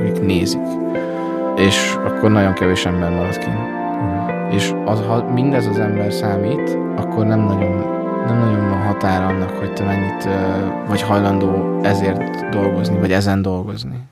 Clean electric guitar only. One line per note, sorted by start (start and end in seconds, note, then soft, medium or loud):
0.00 0.11 B4 medium
0.95 2.16 C5 loud
2.63 3.21 A#4 loud
3.24 3.44 A4 medium
4.29 5.50 B4 loud
5.54 5.74 A4 medium
5.76 5.95 G4 medium
5.96 6.55 C5 loud
6.58 6.78 B4 medium
7.62 8.83 C5 loud
9.30 9.88 A#4 loud
9.90 10.11 A4 medium
10.96 12.16 B4 loud
12.21 12.40 A4 medium
12.42 12.62 G4 medium
12.63 13.07 C5 loud